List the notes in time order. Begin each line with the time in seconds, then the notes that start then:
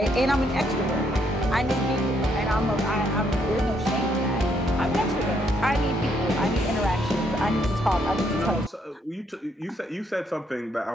0.05 F1 F2 C3 F3 F4 C5 F5, kick, ride
0.34 F4 C5 F5, kick, ride
0.48 snare
0.60 D1 D2 A2 D3 A4 D5 F#5, snare, ride
0.88 A4 D5 A5, ride
1.14 G1 G2 D3 G3 A4 D5 F#5, kick, ride
1.41 D1 D2 A2 A4 D5 F#5, kick, snare, ride
1.69 C2 C3 G3 C4 G4 C5 G5, snare, ride
1.96 G4 C5 G5, ride
2.22 D1 D2 A2 D3 A4 D5 F#5, kick, ride
2.50 A4 D5 A5, kick, ride
2.77 G1 G2 D3 G3 G4 D5 G5, snare, ride
3.04 G4 D5 G5, ride
3.32 D1 D2 A2 D3 A4 D5 F#5, kick, ride
3.58 D1 D2 A2 A4 D5 F#5, kick, ride
3.86 C2 C3 G3 C4 G4 C5 G5, snare, ride
4.12 G4 C5 G5, ride
4.39 F1 F2 C3 F3 F4 C5 F5, kick, ride
4.67 F4 C5 F5, kick, ride
4.82 snare
4.94 D1 D2 A2 D3 A4 D5 F#5, snare, ride
5.20 G#1 G#2 D#3 G#3 G#4 D#5 G#5, ride
5.48 kick, ride
5.73 A1 A2 E3 A3 A4 D5 F#5, kick, snare, ride
6.01 D1 D2 A2 D3, high tom
6.28 F1 F2 C3 F3 A4 D5 F#5, snare
6.43 snare
6.55 D1 D2 A2 D3, kick, crash
6.83 D1 D2 A2 A4 C5, kick, ride
6.97 snare
7.10 D1 D2 A2 F#4 D5, snare, ride
7.36 D1 D2 A2 D3 D5, ride
7.63 D1 D2 A2, kick, ride
7.91 D1 D2 A2 D3, kick, ride
8.18 D1 D2 A2, snare, ride
8.45 B1 D2 A2, ride